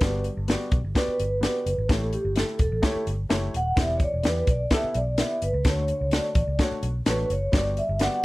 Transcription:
0.00 0.28 G1 loud
0.00 0.68 G2 medium
0.00 0.26 B3 medium
0.00 0.26 F#4 medium
0.00 0.27 G4 medium
0.00 0.22 B4 medium
0.00 0.27 D5 medium
0.00 kick loud
0.00 snare loud
0.00 closed hi-hat medium
0.24 closed hi-hat medium
0.37 0.54 G1 medium
0.48 0.73 B3 medium
0.48 0.74 F#4 medium
0.48 0.74 G4 medium
0.48 0.74 D5 medium
0.48 snare loud
0.48 closed hi-hat medium
0.72 0.80 B1 medium
0.72 kick loud
0.72 closed hi-hat medium
0.84 0.93 G1 medium
0.95 1.20 B3 medium
0.95 1.20 F#4 medium
0.95 1.21 G4 medium
0.95 1.86 B4 loud
0.95 1.21 D5 medium
0.95 kick medium
0.95 snare loud
0.95 closed hi-hat medium
1.08 muted fingered electric bass stroke soft
1.20 1.45 G1 medium
1.20 closed hi-hat medium
1.41 1.67 B3 medium
1.41 1.67 F#4 medium
1.41 1.68 G4 medium
1.41 1.68 D5 medium
1.41 snare loud
1.41 closed hi-hat medium
1.66 1.75 F#1 medium
1.66 closed hi-hat medium
1.78 1.86 G#1 medium
1.89 2.15 A1 loud
1.89 2.56 A2 medium
1.89 2.14 A3 medium
1.89 2.14 E4 medium
1.89 2.15 G4 medium
1.89 2.14 A4 medium
1.89 2.15 C#5 medium
1.89 kick medium
1.89 snare loud
1.89 closed hi-hat medium
2.13 2.37 G4 medium
2.13 closed hi-hat medium
2.25 2.42 G1 medium
2.35 2.61 A3 medium
2.35 2.61 E4 medium
2.35 2.61 G4 medium
2.35 2.62 A4 medium
2.35 2.60 A4 medium
2.35 snare loud
2.35 closed hi-hat medium
2.59 2.68 E1 medium
2.59 3.04 A4 medium
2.59 kick medium
2.59 closed hi-hat medium
2.72 2.80 A1 loud
2.82 3.08 A3 medium
2.82 3.08 E4 medium
2.82 3.08 G4 medium
2.82 3.09 C#5 medium
2.82 kick medium
2.82 snare loud
2.82 closed hi-hat medium
2.96 muted fingered electric bass stroke soft
3.07 3.24 G1 medium
3.07 closed hi-hat medium
3.29 3.48 F#1 medium
3.29 3.55 A3 medium
3.29 3.55 E4 medium
3.29 3.55 G4 medium
3.29 3.56 C#5 medium
3.29 snare loud
3.29 closed hi-hat medium
3.54 3.71 D#1 medium
3.54 3.79 F#5 loud
3.54 closed hi-hat medium
3.76 4.03 E1 loud
3.76 4.43 E3 medium
3.76 4.02 B3 medium
3.76 4.02 E4 medium
3.76 4.02 G4 medium
3.76 4.03 D5 medium
3.76 3.95 E5 loud
3.76 kick loud
3.76 snare loud
3.76 closed hi-hat medium
3.97 4.02 C#5 medium
3.97 kick medium
3.97 closed hi-hat medium
4.03 4.23 D5 loud
4.14 4.22 E1 medium
4.23 4.42 E2 medium
4.23 4.49 B3 medium
4.23 4.49 E4 medium
4.23 4.49 G4 medium
4.23 4.49 B4 medium
4.23 4.50 D5 medium
4.23 snare medium
4.23 closed hi-hat medium
4.47 4.65 B1 medium
4.47 4.71 D5 medium
4.47 kick medium
4.47 closed hi-hat medium
4.71 4.96 B3 medium
4.71 4.96 E4 medium
4.71 4.97 G4 medium
4.71 4.97 A4 medium
4.71 4.97 E5 medium
4.71 kick medium
4.71 snare loud
4.71 closed hi-hat medium
4.84 muted fingered electric bass stroke soft
4.95 5.21 B1 medium
4.95 5.17 D5 medium
4.95 closed hi-hat medium
5.18 5.43 B3 medium
5.18 5.44 E4 medium
5.18 5.44 G4 medium
5.18 5.44 D5 medium
5.18 5.43 E5 medium
5.18 snare medium
5.18 closed hi-hat medium
5.42 5.51 G1 medium
5.42 5.64 B4 medium
5.42 closed hi-hat medium
5.53 5.62 C#2 medium
5.65 5.91 D2 loud
5.65 6.32 D3 medium
5.65 5.90 A3 medium
5.65 5.90 D4 medium
5.65 5.91 F#4 medium
5.65 5.91 C#5 medium
5.65 6.09 C#5 medium
5.65 kick loud
5.65 snare loud
5.65 closed hi-hat medium
5.88 closed hi-hat medium
6.01 6.18 C#2 medium
6.11 6.37 A3 medium
6.11 6.37 D4 medium
6.11 6.38 F#4 medium
6.11 6.38 C#5 medium
6.11 6.56 D5 medium
6.11 snare loud
6.11 closed hi-hat medium
6.35 6.44 A1 medium
6.35 kick loud
6.35 closed hi-hat medium
6.47 6.56 C#2 medium
6.59 6.84 A3 medium
6.59 6.85 D4 medium
6.59 6.85 F#4 medium
6.59 6.85 C#5 medium
6.59 kick medium
6.59 snare loud
6.59 closed hi-hat medium
6.71 muted fingered electric bass stroke soft
6.83 7.00 B1 medium
6.83 closed hi-hat medium
7.06 7.24 A1 medium
7.06 7.31 A3 medium
7.06 7.32 D4 medium
7.06 7.32 F#4 medium
7.06 7.29 B4 medium
7.06 7.32 C#5 medium
7.06 snare loud
7.06 closed hi-hat medium
7.30 7.47 F#1 medium
7.30 7.55 C#5 medium
7.30 closed hi-hat medium
7.52 7.79 G1 loud
7.52 8.20 G2 medium
7.52 7.78 B3 medium
7.52 7.78 F#4 medium
7.52 7.78 G4 medium
7.52 7.79 D5 medium
7.52 kick loud
7.52 snare loud
7.52 closed hi-hat medium
7.56 7.79 D5 loud
7.77 7.99 E5 medium
7.77 closed hi-hat medium
7.89 8.06 G1 loud
7.99 8.24 B3 medium
7.99 8.24 F#4 medium
7.99 8.24 G4 medium
7.99 8.24 D5 medium
7.99 8.24 F#5 loud
7.99 snare medium
7.99 closed hi-hat medium

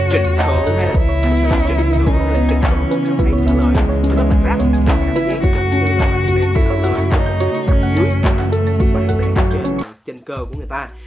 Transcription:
0.00 0.24 F#2 loud
0.00 0.91 C#3 medium
0.00 0.91 A3 medium
0.00 0.96 C#4 medium
0.00 0.40 F#4 loud
0.00 0.91 F#4 medium
0.00 0.96 F#4 medium
0.00 0.66 A4 medium
0.11 0.38 C#5 loud
0.11 0.24 F#6 medium
0.11 closed hi-hat medium
0.24 0.62 E2 medium
0.24 0.34 C#6 loud
0.24 closed hi-hat soft
0.38 0.97 D#4 loud
0.38 0.52 F#5 medium
0.38 0.55 A5 medium
0.38 clap medium
0.38 closed hi-hat soft
0.66 0.88 F#2 medium
0.66 0.83 A4 medium
0.66 0.76 F#6 medium
0.66 closed hi-hat medium
0.81 closed hi-hat soft
0.94 2.86 C#2 loud
0.94 9.83 C#3 medium
0.94 5.39 E3 medium
0.94 5.39 B3 medium
0.94 2.09 E4 loud
0.94 1.04 B4 loud
0.94 kick loud
0.94 closed hi-hat soft
1.09 1.22 C#5 loud
1.23 1.50 B3 medium
1.23 1.29 E5 medium
1.23 closed hi-hat medium
1.37 closed hi-hat soft
1.51 1.78 C#4 medium
1.51 1.57 B4 medium
1.51 kick loud
1.51 clap loud
1.51 closed hi-hat soft
1.65 1.74 C#5 loud
1.78 2.05 E4 loud
1.78 closed hi-hat medium
1.93 2.02 E5 medium
1.93 closed hi-hat soft
2.06 2.34 C#4 medium
2.06 2.65 D#4 loud
2.06 2.16 G#5 loud
2.06 kick loud
2.06 closed hi-hat soft
2.20 2.34 B4 loud
2.34 2.62 B3 medium
2.34 2.44 C#5 medium
2.34 closed hi-hat medium
2.49 2.61 G#5 loud
2.49 closed hi-hat soft
2.63 3.22 C#4 loud
2.63 2.69 G#5 medium
2.63 kick loud
2.63 clap medium
2.63 closed hi-hat soft
2.77 2.86 C#6 medium
2.91 3.18 C#4 medium
2.91 3.01 B4 medium
2.91 closed hi-hat medium
3.05 3.18 G#5 medium
3.05 closed hi-hat soft
3.19 4.54 C#2 loud
3.19 3.78 B3 loud
3.19 3.46 E4 medium
3.19 3.29 B4 loud
3.19 kick loud
3.19 closed hi-hat soft
3.33 3.46 C#5 loud
3.47 3.63 C#4 medium
3.47 3.53 E5 medium
3.47 closed hi-hat medium
3.62 closed hi-hat soft
3.75 4.88 G#3 loud
3.75 3.91 G#4 medium
3.75 3.81 B4 medium
3.75 kick loud
3.75 clap loud
3.75 closed hi-hat soft
3.89 3.99 C#5 loud
4.03 4.30 C#4 medium
4.03 closed hi-hat medium
4.17 4.27 E5 medium
4.17 closed hi-hat soft
4.31 4.41 G#5 loud
4.31 kick loud
4.31 closed hi-hat soft
4.45 4.59 B4 loud
4.59 5.10 C#2 medium
4.59 4.86 B3 medium
4.59 4.69 C#5 loud
4.59 closed hi-hat medium
4.73 4.86 G#5 loud
4.73 closed hi-hat soft
4.87 5.14 C#4 medium
4.87 5.42 E4 loud
4.87 4.93 G#5 medium
4.87 kick loud
4.87 clap loud
4.87 closed hi-hat soft
5.02 5.11 C#6 medium
5.16 5.42 E4 loud
5.16 5.25 B4 loud
5.16 closed hi-hat medium
5.30 5.43 G#5 medium
5.30 closed hi-hat soft
5.42 6.92 F#2 loud
5.42 9.83 A3 medium
5.42 6.56 F#4 loud
5.42 7.65 F#4 medium
5.42 5.70 F#4 medium
5.42 5.53 C#5 loud
5.42 kick loud
5.42 closed hi-hat soft
5.58 5.71 F#5 loud
5.72 5.98 C#4 medium
5.72 5.77 A5 medium
5.72 closed hi-hat medium
5.87 closed hi-hat soft
6.00 6.05 C#5 medium
6.00 kick loud
6.00 clap loud
6.00 closed hi-hat soft
6.14 6.23 F#5 loud
6.28 6.54 F#4 medium
6.28 closed hi-hat medium
6.42 6.51 A5 medium
6.42 closed hi-hat soft
6.55 7.13 E4 loud
6.55 6.83 A4 medium
6.55 6.65 C#6 loud
6.55 kick loud
6.55 closed hi-hat soft
6.70 6.83 C#5 loud
6.84 7.00 F#4 medium
6.84 6.93 F#5 loud
6.84 closed hi-hat medium
6.98 7.49 F#2 medium
6.98 7.11 C#6 loud
6.98 closed hi-hat soft
7.12 7.69 D#4 loud
7.12 7.28 C#5 medium
7.12 7.18 C#6 medium
7.12 kick loud
7.12 clap medium
7.12 closed hi-hat soft
7.26 7.35 G6 medium
7.40 7.67 F#4 medium
7.40 7.50 C#5 loud
7.40 closed hi-hat medium
7.54 7.68 C#6 medium
7.54 closed hi-hat soft
7.67 9.59 F#2 loud
7.67 9.83 E3 medium
7.67 8.25 C#4 loud
7.67 7.78 C#5 loud
7.67 kick loud
7.67 closed hi-hat soft
7.83 7.96 F#5 loud
7.96 8.23 C#4 medium
7.96 8.02 A5 medium
7.96 closed hi-hat medium
8.10 closed hi-hat soft
8.23 9.37 A3 loud
8.23 8.51 F#4 medium
8.23 8.30 C#5 medium
8.23 kick loud
8.23 clap loud
8.23 closed hi-hat soft
8.39 8.48 F#5 loud
8.52 8.79 A4 loud
8.52 closed hi-hat medium
8.67 8.76 A5 medium
8.67 closed hi-hat soft
8.80 9.07 F#4 medium
8.80 8.90 C#6 medium
8.80 kick loud
8.80 closed hi-hat soft
8.95 9.08 C#5 loud
9.09 9.24 A4 medium
9.09 9.18 F#5 medium
9.09 closed hi-hat medium
9.22 9.36 C#6 loud
9.22 closed hi-hat soft
9.36 9.83 F#3 medium
9.36 9.63 F#4 medium
9.36 9.42 C#6 medium
9.36 kick loud
9.36 clap medium
9.36 closed hi-hat soft
9.51 9.60 G6 medium
9.64 9.83 C#4 medium
9.64 9.74 C#5 loud
9.64 closed hi-hat medium
9.79 9.83 C#6 medium
9.79 closed hi-hat soft

